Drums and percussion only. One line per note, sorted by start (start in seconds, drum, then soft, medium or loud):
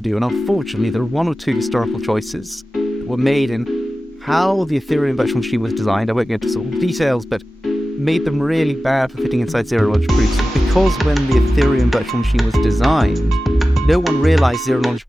9.48 high tom medium
9.78 mid tom medium
9.94 floor tom medium
10.09 kick loud
10.09 crash medium
10.09 high agogo medium
10.09 shaker medium
10.25 shaker medium
10.39 finger snap medium
10.39 cross-stick medium
10.39 high agogo medium
10.55 kick medium
10.55 shaker soft
10.71 shaker medium
10.86 high agogo medium
10.86 shaker medium
11.00 finger snap medium
11.00 kick medium
11.00 cross-stick medium
11.16 finger snap medium
11.16 cross-stick medium
11.16 shaker medium
11.31 kick loud
11.31 high agogo medium
11.31 shaker medium
11.47 shaker medium
11.61 finger snap medium
11.61 cross-stick loud
11.61 high agogo medium
11.61 shaker medium
11.79 shaker medium
11.93 finger snap medium
11.93 cross-stick loud
11.93 shaker medium
12.09 high agogo medium
12.09 shaker medium
12.38 finger snap medium
12.38 cross-stick medium
12.38 shaker medium
12.54 kick loud
12.54 high agogo medium
12.54 shaker medium
12.70 shaker medium
12.84 finger snap medium
12.84 cross-stick loud
12.84 high agogo medium
13.00 kick medium
13.00 shaker soft
13.16 shaker medium
13.31 high agogo medium
13.31 shaker medium
13.46 kick medium
13.61 finger snap medium
13.61 cross-stick medium
13.61 shaker medium
13.76 kick loud
13.76 high agogo medium
13.76 shaker medium
13.92 shaker medium
14.06 finger snap medium
14.06 cross-stick medium
14.06 high agogo medium
14.06 shaker medium
14.24 shaker medium
14.37 finger snap medium
14.37 cross-stick loud
14.37 shaker medium
14.54 high agogo medium
14.54 shaker medium
14.83 finger snap medium
14.83 cross-stick medium
14.83 shaker medium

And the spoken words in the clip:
do, and unfortunately there are one or two historical choices that were made in how the Ethereum virtual machine was designed. I won't go into all the details, but made them really bad for fitting inside zero knowledge proofs. But because when the Ethereum virtual machine was designed, no one realized zero knowledge